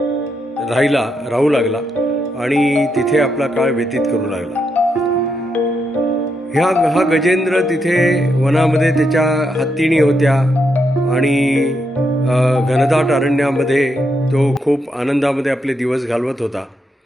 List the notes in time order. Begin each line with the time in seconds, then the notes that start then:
Already playing: A#3 D4 C5
0.56 G5
0.76 D#5
1.16 A#3
1.55 A#4
1.95 D4 C5
2.56 G5
2.76 D#5
2.96 F4
3.15 A#3
3.56 A#4
3.96 D4 C5
4.55 G5
4.76 F5
4.95 F4
5.15 A#3
5.55 A#4
5.94 D4 C5
6.56 G5
6.76 F5
6.95 D#4
7.15 G3
7.55 A#4
7.96 C3 D4 C5
8.56 F5
8.76 D#5
8.95 D#4
9.17 G3
9.55 A#4
9.96 C3 D4 C5
10.56 F5
10.76 D#5
10.96 F4
11.16 A#3
11.56 A#4
11.95 C3 D4 C5
12.55 G5
12.76 F5
12.96 F4
13.16 A#3
13.56 A#4
13.96 C3 D4 C5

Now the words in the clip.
राहिला राहू लागला आणि तिथे आपला काळ व्यतीत करू लागला. ह्या हा गजेंद्र तिथे वनामध्ये त्याच्या हत्तीणी होत्या आणि घनदाट अरण्यामध्ये तो खूप आनंदामध्ये आपले दिवस घालवत होता.